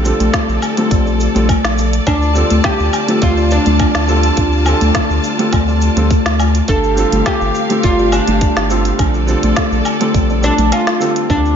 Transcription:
Already playing: sub bass A#1, string section A4 D5
0.03 felt piano D3 G3 C4 F4, shaker
0.07 felt piano A4
0.20 sub bass A#1, kalimba A3, closed hi-hat, shaker
0.33 kalimba F4, kick, snare, closed hi-hat, shaker
0.49 sub bass A#1, shaker
0.62 low woodblock, shaker
0.76 felt piano D3 G3 C4 F4 A4, kalimba A3, closed hi-hat, shaker
0.91 sub bass A#1, kalimba D5, kick, closed hi-hat, shaker
1.06 kalimba D5, shaker
1.20 shaker
1.34 sub bass A#1, felt piano D3 G3 C4 F4 A4, kalimba A3, closed hi-hat, shaker
1.49 kick, closed hi-hat, low woodblock, shaker
1.64 sub bass A#1, snare, shaker
1.78 shaker
1.93 closed hi-hat, shaker
2.06 sub bass D2, kalimba D4, oud D4, string section F4 A5, kick, closed hi-hat, low woodblock, shaker
2.22 shaker
2.33 felt piano D3 G3 C4 F4 A4, shaker
2.50 sub bass D2, kalimba A3, closed hi-hat, shaker
2.64 oud G4, kick, snare, closed hi-hat, shaker
2.80 sub bass D2, shaker
2.93 low woodblock, shaker
3.06 felt piano D3 G3 C4 F4 A4, kalimba A3, closed hi-hat, shaker
3.22 sub bass D2, oud F4, kalimba D5, kick, closed hi-hat, shaker
3.37 kalimba D5, shaker
3.51 oud D4, shaker
3.66 sub bass D2, kalimba A3, closed hi-hat, shaker
3.79 kick, closed hi-hat, low woodblock, shaker
3.95 sub bass D2, snare, shaker
4.08 felt piano D3 G3 C4 F4 A4, shaker
4.23 closed hi-hat, shaker
4.37 sub bass D2, kalimba D4, kick, closed hi-hat, shaker
4.52 shaker
4.64 felt piano D3 G3 C4 F4, low woodblock, shaker
4.69 felt piano A4
4.81 sub bass D2, kalimba A3, closed hi-hat, shaker
4.95 kalimba F4, kick, snare, closed hi-hat, shaker
5.10 sub bass D2, shaker
5.24 shaker
5.38 felt piano D3 G3 C4 F4 A4, kalimba A3, closed hi-hat, shaker
5.53 sub bass D2, kalimba D5, kick, closed hi-hat, low woodblock, shaker
5.68 kalimba D5, shaker
5.81 shaker
5.96 sub bass D2, felt piano D3 G3 C4 F4 A4, kalimba A3, closed hi-hat, shaker
6.11 kick, closed hi-hat, shaker
6.26 sub bass D2, snare, shaker
6.40 low woodblock, shaker
6.55 closed hi-hat, shaker
6.68 sub bass G1, kalimba D4, string section G4 F5, oud A4, kick, closed hi-hat, shaker
6.84 shaker
6.95 felt piano D3 G3 C4 F4, shaker
6.99 felt piano A4
7.12 sub bass G1, kalimba A3, closed hi-hat, shaker
7.26 kalimba F4, oud G4, kick, snare, closed hi-hat, low woodblock, shaker
7.41 sub bass G1, shaker
7.55 shaker
7.68 felt piano D3 G3 C4 F4, kalimba A3, closed hi-hat, shaker
7.72 felt piano A4
7.83 sub bass G1, oud F4, kalimba D5, kick, closed hi-hat, shaker
7.99 kalimba D5, shaker
8.12 oud D4, low woodblock, shaker
8.28 sub bass G1, kalimba A3, closed hi-hat, shaker
8.41 kick, closed hi-hat, shaker
8.57 sub bass G1, snare, shaker
8.69 felt piano D3 G3 C4 F4 A4, shaker
8.85 closed hi-hat, shaker
8.99 sub bass A#1, kalimba D4, string section A4 D5, kick, closed hi-hat, low woodblock, shaker
9.14 shaker
9.26 felt piano D3 G3 C4 F4 A4, shaker
9.43 sub bass A#1, kalimba A3, closed hi-hat, shaker
9.56 kalimba F4, kick, snare, closed hi-hat, shaker
9.72 sub bass A#1, shaker
9.85 low woodblock, shaker
10.00 felt piano D3 G3 C4 F4 A4, kalimba A3, closed hi-hat, shaker
10.14 sub bass A#1, kalimba D5, kick, closed hi-hat, shaker
10.30 kalimba D5, shaker
10.42 felt piano D3 G3 C4 F4 A4, oud D4, shaker
10.58 sub bass A#1, kalimba A3, closed hi-hat, shaker
10.72 oud F4, closed hi-hat, low woodblock, shaker
10.87 snare, shaker
11.00 felt piano D3 G3 C4 F4 A4, shaker
11.16 closed hi-hat, shaker
11.30 sub bass D2, kalimba D4, oud D4, kick, shaker
11.45 shaker

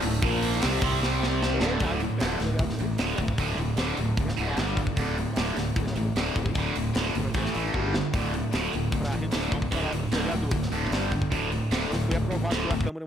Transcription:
Already playing: tonewheel organ D4 A4 E5
0.02 fingered electric bass D1, distorted electric guitar D2 A2, open hi-hat
0.22 fingered electric bass A#1, distorted electric guitar A#2 F3 A#3, tonewheel organ A#3 F4 C5, kick, open hi-hat
0.42 open hi-hat
0.61 fingered electric bass C2, distorted electric guitar C3 G3 C4, tonewheel organ D4 A4 E5, snare, open hi-hat
0.80 fingered electric bass C2, distorted electric guitar C3 G3 C4, tonewheel organ C4 G4 D5, kick, open hi-hat
1.03 snare
1.23 snare
1.43 snare
1.60 fingered electric bass D1, distorted electric guitar D2 A2 D3, tonewheel organ D4 A4 E5, snare
1.80 fingered electric bass D1, distorted electric guitar D2 A2 D3, kick, open hi-hat
2.00 distorted electric guitar D2 A2, open hi-hat
2.20 fingered electric bass D1, distorted electric guitar D2 A2 D3, snare, open hi-hat
2.40 fingered electric bass D1, distorted electric guitar D2 A2, snare, open hi-hat
2.59 fingered electric bass D1, distorted electric guitar D2 A2, kick, open hi-hat
2.70 snare
2.78 fingered electric bass A1, distorted electric guitar D2 A2, open hi-hat
2.98 fingered electric bass D1, distorted electric guitar D2 A2 D3, snare, open hi-hat
3.18 fingered electric bass D1, distorted electric guitar D2 A2, kick, open hi-hat
3.28 kick
3.38 fingered electric bass D1, distorted electric guitar D2 A2 D3, kick, open hi-hat
3.57 fingered electric bass D1, distorted electric guitar D2 A2, open hi-hat
3.77 fingered electric bass D1, distorted electric guitar D2 A2 D3, snare, open hi-hat
3.97 fingered electric bass D1, distorted electric guitar D2 A2, open hi-hat
4.17 fingered electric bass D1, distorted electric guitar D2 A2, kick, open hi-hat
4.29 snare
4.37 fingered electric bass D1, distorted electric guitar D2 A2 D3, open hi-hat
4.57 fingered electric bass G1, distorted electric guitar G2, snare, open hi-hat
4.61 distorted electric guitar D3 G3
4.77 overdriven electric guitar G2 D3, kick, open hi-hat
4.81 distorted electric guitar G2 D3
4.87 kick
4.97 fingered electric bass D1, distorted electric guitar D2 A2 D3, kick, open hi-hat
5.18 distorted electric guitar D2 A2, open hi-hat
5.36 fingered electric bass D1, distorted electric guitar D2 A2 D3, snare, open hi-hat
5.57 fingered electric bass D1, distorted electric guitar D2 A2, snare, open hi-hat
5.76 fingered electric bass D1, distorted electric guitar D2 A2, kick, open hi-hat
5.87 snare
5.96 fingered electric bass A1, distorted electric guitar D2 A2, open hi-hat
6.15 fingered electric bass D1, distorted electric guitar D2 A2 D3, snare, open hi-hat
6.36 fingered electric bass D1, distorted electric guitar D2 A2, kick, open hi-hat
6.46 kick
6.54 fingered electric bass D1, distorted electric guitar D2 A2 D3, kick, open hi-hat
6.75 fingered electric bass D1, distorted electric guitar D2 A2, open hi-hat
6.94 fingered electric bass D1, distorted electric guitar D2 A2 D3, snare, open hi-hat
7.15 fingered electric bass G1, distorted electric guitar D2 A2, open hi-hat
7.34 fingered electric bass A1, distorted electric guitar A2 E3 A3, kick, open hi-hat
7.46 snare
7.54 fingered electric bass A1, distorted electric guitar A2 E3 A3, open hi-hat
7.73 fingered electric bass G1, distorted electric guitar G2 D3 G3, kick
7.93 distorted electric guitar G2 D3, snare
8.14 fingered electric bass D1, distorted electric guitar D2 A2 D3, kick, open hi-hat
8.33 distorted electric guitar D2 A2, open hi-hat
8.51 fingered electric bass D1, distorted electric guitar D2 A2 D3, snare, open hi-hat
8.73 fingered electric bass D1, distorted electric guitar D2 A2, open hi-hat
8.92 fingered electric bass D1, distorted electric guitar D2 A2, kick, open hi-hat
9.04 snare
9.11 fingered electric bass A1, distorted electric guitar D2 A2, open hi-hat
9.31 fingered electric bass D1, distorted electric guitar D2 A2 D3, snare, open hi-hat
9.52 fingered electric bass D1, distorted electric guitar D2 A2, kick, open hi-hat
9.62 kick
9.71 fingered electric bass D1, distorted electric guitar D2 A2 D3, kick, open hi-hat
9.92 fingered electric bass D1, distorted electric guitar D2 A2, open hi-hat
10.12 fingered electric bass D1, distorted electric guitar D2 A2 D3, snare, open hi-hat
10.31 fingered electric bass D1, distorted electric guitar D2 A2, open hi-hat
10.51 fingered electric bass D1, distorted electric guitar D2 A2, kick, open hi-hat
10.62 snare
10.71 fingered electric bass D1, distorted electric guitar D2 A2 D3, open hi-hat
10.91 fingered electric bass G1, distorted electric guitar G2 D3 G3, snare, open hi-hat
11.12 distorted electric guitar G2 D3, kick, open hi-hat
11.22 kick
11.31 fingered electric bass D1, distorted electric guitar D2 A2 D3, kick, open hi-hat
11.51 distorted electric guitar D2 A2, open hi-hat
11.71 fingered electric bass D1, distorted electric guitar D2 A2 D3, snare, open hi-hat
11.91 fingered electric bass D1, distorted electric guitar D2 A2, snare, open hi-hat
12.11 fingered electric bass D1, distorted electric guitar D2 A2, kick, open hi-hat
12.31 fingered electric bass A1, distorted electric guitar D2 A2, open hi-hat
12.51 fingered electric bass D1, distorted electric guitar D2 A2 D3, snare, open hi-hat
12.71 fingered electric bass D1, distorted electric guitar D2 A2, kick, open hi-hat
12.81 kick

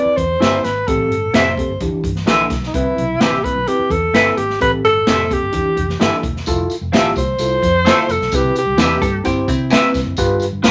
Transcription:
Already playing: tine electric piano C4 E4 B4, alto saxophone D5
0.05 muted fingered electric bass stroke
0.17 fingered electric bass E2, alto saxophone C5, kick, closed hi-hat
0.40 fingered electric bass G1, tine electric piano C4 E4 D5, clean electric guitar E4 G4 B4 E5, snare, closed hi-hat
0.64 fingered electric bass G#1, alto saxophone B4, snare, closed hi-hat
0.88 fingered electric bass A1, tine electric piano A2 C4 G4 A4, alto saxophone A4, kick, closed hi-hat
1.10 fingered electric bass G1, closed hi-hat
1.33 fingered electric bass F1, tine electric piano C4 G4 A4, clean electric guitar E4 G4 C5 E5, alto saxophone C5, snare, closed hi-hat
1.57 tine electric piano C4 G4 A4, kick, closed hi-hat
1.68 fingered electric bass G1
1.80 fingered electric bass E1, tine electric piano E3 D4 E4 G4, kick, closed hi-hat
1.92 muted fingered electric bass stroke
2.04 fingered electric bass G1, kick, closed hi-hat
2.16 snare
2.26 fingered electric bass A#1, tine electric piano D4 E4 A4, clean electric guitar D4 G4 B4 E5, snare, closed hi-hat
2.50 fingered electric bass B1, kick, snare, closed hi-hat
2.63 alto saxophone D#4, snare
2.74 fingered electric bass C2, tine electric piano C3 C4 E4 B4, alto saxophone E4, kick, closed hi-hat
2.97 fingered electric bass B1, closed hi-hat
3.20 fingered electric bass A1, clean electric guitar C4 G4 B4 E5, tine electric piano C4 E4 B4, alto saxophone G4, snare, closed hi-hat
3.44 tine electric piano C4 E4 B4, alto saxophone B4, kick, closed hi-hat
3.55 fingered electric bass B1
3.67 tine electric piano C4 E4 B4, alto saxophone G4, closed hi-hat
3.79 muted fingered electric bass stroke
3.90 fingered electric bass E2, alto saxophone A4, kick, closed hi-hat
4.13 fingered electric bass G1, tine electric piano C4 E4 B4, clean electric guitar C4 G4 B4 E5, snare, closed hi-hat
4.37 fingered electric bass G#1, alto saxophone G4, closed hi-hat
4.50 snare
4.60 fingered electric bass A1, tine electric piano A2 C4 G4 A4, alto saxophone B4, kick, closed hi-hat
4.83 fingered electric bass G1, alto saxophone A4, closed hi-hat
5.07 fingered electric bass F1, tine electric piano C4 G4 A4, clean electric guitar E4 G4 C5 E5, snare, closed hi-hat
5.30 tine electric piano C4 G4 A4, alto saxophone G4, kick, closed hi-hat
5.42 fingered electric bass G1
5.52 fingered electric bass E1, tine electric piano E3 D4 E4 G4, kick, closed hi-hat
5.76 fingered electric bass F1, kick, closed hi-hat
5.89 snare
5.99 fingered electric bass G1, tine electric piano D4 E4 A4, clean electric guitar D4 G4 B4 E5, snare, closed hi-hat
6.23 fingered electric bass E1, kick, closed hi-hat
6.36 snare
6.46 fingered electric bass F1, tine electric piano E4 F4 A4, kick, closed hi-hat, tambourine
6.70 closed hi-hat, tambourine
6.81 fingered electric bass F1
6.92 fingered electric bass A1, clean electric guitar C4 F4 A4 E5, tine electric piano E4 F4 G4, snare, closed hi-hat, tambourine
7.16 fingered electric bass C2, alto saxophone C5, kick, closed hi-hat, tambourine
7.39 fingered electric bass C2, tine electric piano E4 F4 A4, closed hi-hat, tambourine
7.62 fingered electric bass F2, kick, closed hi-hat, tambourine
7.85 clean electric guitar C4 F4 A4 E5, tine electric piano E4 F4 A4, snare, closed hi-hat, tambourine
8.09 fingered electric bass F1, alto saxophone A4, closed hi-hat, tambourine
8.20 fingered electric bass B1, snare
8.32 fingered electric bass C2, tine electric piano C3 C4 E4 B4, alto saxophone G4, kick, closed hi-hat, tambourine
8.56 alto saxophone G4, closed hi-hat, tambourine
8.66 fingered electric bass C2
8.78 fingered electric bass E2, tine electric piano C4 E4 B4, clean electric guitar E4 G4 B4 E5, snare, closed hi-hat, tambourine
9.01 fingered electric bass G2, hollow-body jazz guitar A4, kick, closed hi-hat, tambourine
9.24 fingered electric bass G1, tine electric piano C4 E4 C5, hollow-body jazz guitar E4 G4, kick, closed hi-hat, tambourine
9.47 fingered electric bass C3, hollow-body jazz guitar C4 E4, kick, closed hi-hat, tambourine
9.70 tine electric piano C4 E4 B4, clean electric guitar E4 G4 B4 E5, snare, closed hi-hat, tambourine
9.94 fingered electric bass C2, kick, snare, closed hi-hat, tambourine
10.05 fingered electric bass F#1
10.17 fingered electric bass G1, tine electric piano G2 F4 G4 B4, kick, closed hi-hat, tambourine
10.40 closed hi-hat, tambourine
10.51 fingered electric bass G1
10.63 fingered electric bass B1, clean electric guitar D4 G4 B4 F5, tine electric piano F4 G4 A4, snare, closed hi-hat, tambourine

